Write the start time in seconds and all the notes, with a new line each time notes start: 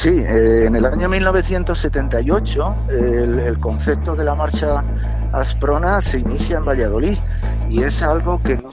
Already playing: A1
0.27 open hi-hat
0.46 closed hi-hat
0.61 E1, open hi-hat
0.80 snare
0.95 snare, open hi-hat
1.29 open hi-hat
1.62 open hi-hat
1.97 A1, open hi-hat
2.15 closed hi-hat
2.31 snare, open hi-hat
2.50 closed hi-hat
2.66 open hi-hat
2.99 snare, open hi-hat
3.33 D2, open hi-hat
3.68 open hi-hat
3.87 snare
4.01 open hi-hat
4.35 open hi-hat
4.54 snare
4.68 A1, open hi-hat
4.88 closed hi-hat
5.03 open hi-hat
5.22 closed hi-hat
5.37 open hi-hat
5.71 open hi-hat
5.91 closed hi-hat
6.06 E1, open hi-hat
6.26 snare
6.40 snare, open hi-hat
6.74 open hi-hat
7.08 open hi-hat
7.43 A1, open hi-hat
7.61 closed hi-hat
7.77 snare, open hi-hat
7.96 closed hi-hat
8.11 open hi-hat
8.45 snare, open hi-hat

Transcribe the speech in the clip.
sí, eh, en el año 1978 el, el concepto de la marcha Asprona se inicia en Valladolid y es algo que no